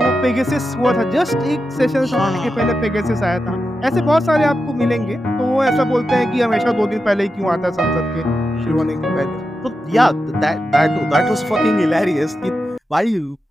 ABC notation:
X:1
M:6/8
L:1/8
Q:3/8=47
K:Ebm
V:1 name="Upright piano"
e2 d B2 d | e4- e z | z g a f3 | e3 d2 z |
z f g e3 |]
V:2 name="Upright piano" clef=bass
G,, D, G, D, E, D, | E,, B,, G, B,, [E,a] [B,,d] | A,, E, G, C2 G, | E,, B,, E, G,2 E, |
A,, E, C E2 C |]